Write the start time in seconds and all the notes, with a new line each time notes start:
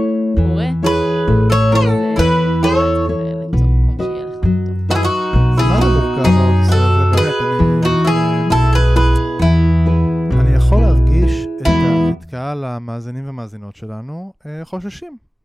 Already playing: A3 E4 A4 C#5
0.36 E2 E3
0.82 E4 G#4 B4 C#5
1.28 A1 A3
1.50 A4 C#5
1.72 E4 F#4 A4 C#5
2.16 E2 E3 E4 B4
2.63 E4 A4 C#5
3.09 E4 A4 C#5
3.53 B1 B3
3.99 F#4 B4 D#5
4.43 F#2 F#3
4.89 D#4 F#4 B4 D#5
4.95 E4 G#4
5.03 D#4 F#4
5.33 B1 B3
5.58 E4 G#4
5.78 D#4 F#4 B4 D#5
6.24 F#2 F#3 D#4 G#4
6.68 F#4 A4 B4 D#5
7.13 F#4 G#4 B4 D#5
7.17 B4
7.59 E2 E3
7.83 D#4 F#4
8.05 E4 G#4 B4
8.50 B1 B2 E4 A4
8.73 G#4 B4
8.96 E4 G#4 B4
9.39 E2 E3 B3 E4
9.86 E4 G#4 B4
10.30 B1 B2
10.77 E4 G#4 B4
11.22 E4 G#4 B4
11.65 E2 B2 E3 G#3 B3 E4